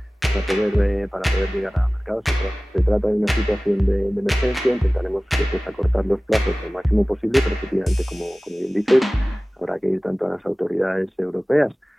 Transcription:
0.24 kick loud
0.24 clap loud
0.49 clap medium
0.75 kick loud
1.25 kick loud
1.25 clap loud
1.76 kick loud
2.27 kick loud
2.27 clap loud
2.78 kick loud
3.29 kick loud
3.29 clap loud
3.80 kick loud
4.30 kick loud
4.30 clap loud
4.56 clap medium
4.81 kick loud
5.32 kick loud
5.32 clap loud
5.83 kick loud
6.34 kick loud
6.34 clap loud
6.85 kick loud
7.35 kick loud
7.35 clap loud
7.86 kick loud
7.86 crash medium
8.88 snare medium
9.02 snare medium
9.14 kick medium

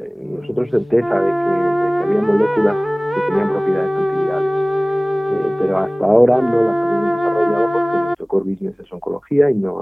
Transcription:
0.13 8.15 D3 soft
0.99 2.06 F4 medium
2.04 2.25 G4 medium
2.23 2.44 A4 medium
2.43 2.58 B4 medium
2.57 2.74 A4 medium
2.72 2.86 G4 medium
2.84 2.97 A4 medium
2.98 3.15 A4 medium
3.14 3.29 B4 medium
3.30 3.36 A4 medium
3.34 3.39 G4 medium
3.34 3.48 A4 medium
3.47 6.07 G4 medium
6.31 6.43 G4 soft
6.42 8.15 F4 medium

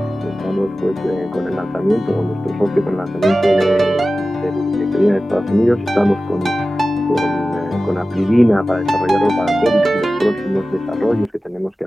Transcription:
0.00 0.95 D2 medium
0.00 0.39 A2 medium
0.00 0.37 D3 medium
0.00 0.38 C4 soft
0.00 0.94 F#4 medium
0.00 0.56 D5 medium
0.21 0.77 F#3 medium
0.38 1.51 D3 medium
0.38 0.94 C4 medium
0.78 2.47 F#3 medium
0.96 3.22 D2 medium
0.96 1.89 F#4 medium
1.34 2.65 C4 medium
1.52 2.64 D3 medium
1.90 3.19 F#4 medium
2.08 2.65 A2 medium
2.48 3.04 F#3 medium
2.65 3.77 D3 medium
2.65 3.20 C4 soft
3.06 3.23 F#3 medium
3.22 5.46 G2 medium
3.22 4.17 F4 medium
3.22 3.41 D5 medium
3.22 3.40 F5 medium
3.43 3.59 D5 medium
3.43 3.60 F5 medium
3.60 4.92 D4 medium
3.60 3.78 A4 medium
3.60 3.78 D5 medium
3.78 4.33 D3 medium
3.78 3.96 A4 medium
3.78 3.97 D5 medium
3.99 5.08 G5 medium
4.18 5.47 F4 medium
4.34 4.90 D3 medium
4.73 5.29 B3 medium
4.91 6.04 D3 medium
4.91 5.85 D4 medium
5.30 5.51 B3 medium
5.47 7.70 G2 medium
5.47 6.41 F4 medium
5.86 7.15 D4 medium
5.86 6.41 G5 medium
6.05 6.57 D3 medium
6.41 7.71 F4 medium
6.45 6.62 G5 loud
6.59 7.14 D3 medium
6.79 7.16 A5 medium
6.96 7.51 B3 medium
7.15 8.26 D3 medium
7.15 8.10 D4 medium
7.15 8.27 G5 loud
7.53 7.70 B3 medium
7.71 9.38 G2 medium
7.71 8.66 F4 medium
8.10 9.96 D4 medium
8.28 8.84 D3 medium
8.67 9.97 F4 medium
8.85 9.97 D3 medium
8.85 9.06 A5 loud
9.09 9.26 G#5 medium
9.25 9.97 B3 medium
9.29 9.45 G5 medium
9.39 9.77 F2 medium
9.48 9.64 F5 medium
9.66 9.82 D5 medium
9.77 9.96 E2 medium
9.85 10.01 A4 medium
9.96 11.25 D2 medium
9.96 10.36 C4 medium
10.03 10.20 F4 medium
10.20 11.25 F#4 medium
10.37 10.92 C4 medium
10.55 11.25 D3 medium
10.93 11.25 C4 medium
11.10 11.25 A2 medium

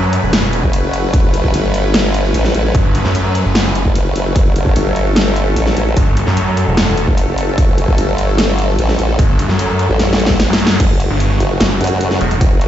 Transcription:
0.00 0.21 F#2 medium
0.00 10.76 F#3 medium
0.00 10.76 A3 medium
0.00 10.76 C#4 medium
0.00 4.34 B4 medium
0.13 closed hi-hat medium
0.23 0.62 E1 loud
0.33 snare loud
0.33 closed hi-hat medium
0.53 closed hi-hat medium
0.63 0.82 F#1 loud
0.63 kick medium
0.73 closed hi-hat medium
0.83 1.12 F#1 loud
0.93 closed hi-hat medium
1.14 1.52 F#1 loud
1.14 kick loud
1.14 closed hi-hat medium
1.34 closed hi-hat medium
1.44 kick medium
1.54 2.33 G1 loud
1.54 closed hi-hat medium
1.74 closed hi-hat medium
1.94 snare loud
1.94 closed hi-hat medium
2.14 closed hi-hat soft
2.34 2.53 A1 loud
2.34 closed hi-hat medium
2.45 snare soft
2.54 2.73 A1 loud
2.54 closed hi-hat medium
2.75 3.03 G1 loud
2.75 kick loud
2.75 closed hi-hat medium
2.95 closed hi-hat medium
3.05 3.44 F#2 medium
3.05 snare soft
3.15 closed hi-hat medium
3.35 closed hi-hat medium
3.45 3.84 F#1 loud
3.55 snare loud
3.55 closed hi-hat medium
3.75 closed hi-hat soft
3.85 4.14 F#1 loud
3.85 kick medium
3.95 closed hi-hat medium
4.16 4.34 F#1 loud
4.16 closed hi-hat medium
4.36 4.74 F#1 loud
4.36 10.78 A4 medium
4.36 kick loud
4.36 closed hi-hat medium
4.56 closed hi-hat medium
4.66 kick medium
4.76 5.55 G1 loud
4.76 closed hi-hat medium
4.96 closed hi-hat medium
5.16 snare loud
5.16 closed hi-hat medium
5.36 closed hi-hat soft
5.56 5.75 A1 medium
5.56 closed hi-hat medium
5.67 snare soft
5.77 5.95 A1 loud
5.77 closed hi-hat medium
5.97 6.25 G1 loud
5.97 kick loud
5.97 closed hi-hat medium
6.17 closed hi-hat medium
6.27 6.66 F#2 loud
6.27 snare soft
6.37 closed hi-hat medium
6.57 closed hi-hat soft
6.67 7.06 E1 loud
6.77 snare loud
6.77 closed hi-hat medium
6.97 closed hi-hat soft
7.08 7.26 F#1 loud
7.08 kick medium
7.18 closed hi-hat medium
7.28 7.56 F#1 loud
7.38 closed hi-hat medium
7.58 7.96 F#1 loud
7.58 kick loud
7.58 closed hi-hat medium
7.78 closed hi-hat medium
7.88 kick medium
7.98 8.77 G1 loud
7.98 closed hi-hat medium
8.18 closed hi-hat medium
8.38 snare loud
8.38 closed hi-hat medium
8.59 closed hi-hat soft
8.79 8.97 A1 loud
8.79 closed hi-hat medium
8.89 snare soft
8.99 9.17 A1 loud
8.99 closed hi-hat medium
9.19 9.48 G1 loud
9.19 kick loud
9.19 closed hi-hat medium
9.39 closed hi-hat medium
9.49 9.88 F#2 loud
9.49 snare soft
9.59 closed hi-hat medium
9.79 closed hi-hat medium
9.89 10.28 A1 loud
9.99 snare medium
9.99 closed hi-hat medium
10.13 snare medium
10.20 closed hi-hat medium
10.26 10.48 A1 medium
10.26 kick medium
10.26 snare medium
10.40 snare medium
10.40 closed hi-hat medium
10.50 10.78 F#2 loud
10.50 snare loud
10.60 closed hi-hat medium
10.67 snare loud
10.80 11.09 F#1 loud
10.80 12.67 C#3 medium
10.80 12.67 F#3 medium
10.80 12.67 A3 medium
10.80 12.67 F#4 medium
10.80 kick loud
10.80 closed hi-hat medium
10.80 crash loud
11.00 closed hi-hat medium
11.10 11.39 G1 loud
11.20 closed hi-hat medium
11.40 11.59 F#1 loud
11.40 closed hi-hat medium
11.60 11.79 F#1 loud
11.60 snare loud
11.60 closed hi-hat medium
11.81 12.19 F#2 medium
11.81 closed hi-hat medium
11.84 closed hi-hat medium
11.87 closed hi-hat medium
12.01 closed hi-hat medium
12.11 snare soft
12.21 12.39 E1 medium
12.21 closed hi-hat medium
12.31 closed hi-hat soft
12.41 12.67 F#1 loud
12.41 kick loud
12.41 closed hi-hat medium
12.61 closed hi-hat medium

